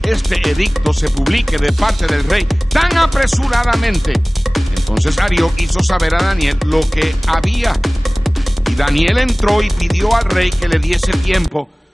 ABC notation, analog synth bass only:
X:1
M:4/4
L:1/16
Q:1/4=146
K:Dmix
V:1 name="Analog synth bass" clef=bass
z E,,, E,,, E,,, z E,,, E,,, E,,, z E,,, E,,, E,,, z E,,, D,,, E,,, | z E,,, E,,, E,,, z E,,, E,,, E,,, z E,,, E,,, E,,, z E,,, E,,, E,,, | z E,,, E,,, E,,, z E,,, E,,, E,,, z E,,, E,,, E,,, z E,,, E,,, E,,, | z E,,, E,,, E,,, z E,,, E,,, E,,, z E,,, E,,, E,,, z E,,, E,,, E,,, |
z E,,, E,,, E,,, z E,,, E,,, E,,, z E,,, E,,, E,,, z E,,, E,,, E,,, | z E,,, E,,, E,,, z E,,, E,,, E,,, z E,,, E,,, E,,, z E,,, E,,, E,,, | z E,,, E,,, E,,, z E,,, E,,, E,,, z E,,, E,,, E,,, z E,,, E,,, E,,, |]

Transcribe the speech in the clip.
este edicto se publique de parte del rey tan apresuradamente? Entonces Arioc hizo saber a Daniel lo que había. Y Daniel entró y pidió al rey que le diese tiempo